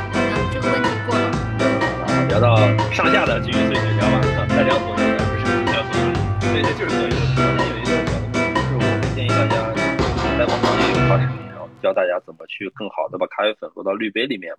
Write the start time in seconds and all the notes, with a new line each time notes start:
Already playing: G1
0.13 G3 B3 E4 C5, closed hi-hat
0.35 B1, muted clean electric guitar stroke, kick, closed hi-hat
0.62 G3 B3 E4, closed hi-hat
0.66 B4
0.84 G#1 A4, cross-stick, closed hi-hat
1.10 G3 B3 E4 G4, closed hi-hat
1.32 A1, kick, closed hi-hat
1.59 G3 C4 E4, closed hi-hat
1.81 B1, cross-stick, closed hi-hat
2.08 C2 G3 C4 E4, closed hi-hat
2.30 A1, muted clean electric guitar stroke, kick, closed hi-hat
2.56 G3 C4 E4, closed hi-hat
2.78 E1, cross-stick, closed hi-hat
3.03 G3 C4 E4, open hi-hat
3.26 F1, kick, closed hi-hat
3.52 A3 C4 E4, closed hi-hat
3.74 A1 E4, cross-stick, closed hi-hat
4.01 C2 A3 C4 E4, closed hi-hat
4.23 F1 A4, kick, closed hi-hat
4.49 A3 C4 E4 F4, closed hi-hat
4.70 F#1, cross-stick, closed hi-hat
4.97 A3 C4 E4 G4, closed hi-hat
5.18 G1, kick, closed hi-hat
5.45 G3 B3 F4, closed hi-hat
5.67 E1, cross-stick, closed hi-hat
5.92 F1 G3 B3 F4, closed hi-hat
6.15 G1, muted clean electric guitar stroke, kick, closed hi-hat
6.41 G3 B3 F4, closed hi-hat
6.62 B1, cross-stick, closed hi-hat
6.89 G3 B3 F4, closed hi-hat
7.11 C2, kick, crash
7.36 G3 B3 E4, closed hi-hat
7.58 B1, cross-stick, closed hi-hat
7.85 G3 B3 E4, closed hi-hat
8.07 E2, muted clean electric guitar stroke, kick, closed hi-hat
8.34 G3 B3 E4, closed hi-hat
8.55 C2, cross-stick, closed hi-hat
8.80 G#1 G3 B3 E4, closed hi-hat
9.02 A1, kick, closed hi-hat
9.29 G3 C#4 E4, closed hi-hat
9.50 B1, cross-stick, closed hi-hat
9.75 G3 C#4 E4, closed hi-hat
9.99 C#2, muted clean electric guitar stroke, kick, snare
10.16 snare
10.23 G3 C#4 E4
10.47 A1, snare
10.63 snare
10.72 B1 G3 C#4 E4
10.79 snare
10.94 C2 G3 B3 E4, kick, ride bell